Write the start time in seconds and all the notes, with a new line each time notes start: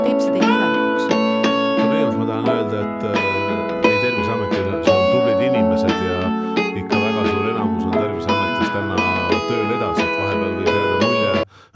Already playing: E3 A3 B3 E4 A4 B4 C#5
0.06 C#4, kick
0.27 A1, shaker
0.40 A3 B4, snare, shaker
0.61 E4, shaker
0.74 C#4, kick
0.95 C#4, shaker
1.09 A2 A3 B4 C#5, kick, shaker
1.29 snare, shaker
1.43 B1 C#4 C#5, kick
1.63 shaker
1.77 A3, muted upright bass stroke, snare, shaker
1.98 A1 E4, shaker
2.12 A2 C#4, shaker
2.33 C#4, shaker
2.44 E2 E3 B3 G#4 B4 E5, kick, shaker
2.67 shaker
2.80 G#3, shaker
3.00 E2, shaker
3.14 E3 B4, snare, shaker
3.34 E4, shaker
3.48 F#2 G#3
3.69 B3, kick, shaker
3.82 E3 B4, kick, shaker
4.03 shaker
4.16 G#2 G#3, shaker
4.37 shaker
4.51 E3, snare, shaker
4.72 E4, shaker
4.84 F#2 F#3 A3 C#5 G#5, kick, shaker
4.88 F#5
5.06 C#4, shaker
5.20 F#3, shaker
5.40 shaker
5.54 A3, shaker
5.74 F#2, shaker
5.88 F#3 A4, snare, shaker
6.08 F#4, shaker
6.22 A3, kick
6.42 C#4, shaker
6.56 F#3 G#4, kick, shaker
6.77 shaker
6.89 E2 G#3 A3 G#4 F#5, kick
6.96 A3
7.10 shaker
7.24 F#2 F#3, snare, shaker
7.45 F#4, shaker
7.58 D#2 A3
7.79 C#4, shaker
7.91 E1 E3 B3 G#4, kick, shaker
7.95 E5
8.14 shaker
8.27 G#3 B4, shaker
8.47 E1, shaker
8.61 E3, snare, shaker
8.81 E4, shaker
8.95 F#1 G#3 B4
9.15 B3, kick, shaker
9.29 E3 G#4, kick, shaker
9.50 snare, shaker
9.63 G#1 G#3, shaker
9.83 shaker
9.97 E3 B4, snare, shaker
10.18 E4, shaker
10.32 G#3, kick
10.52 B3, shaker
10.64 E1 E3 G#3 E4 G#4 B4, kick, shaker
10.69 B4
10.87 shaker
10.99 G#3 C#5, kick
11.20 E1, shaker
11.34 E3, snare, shaker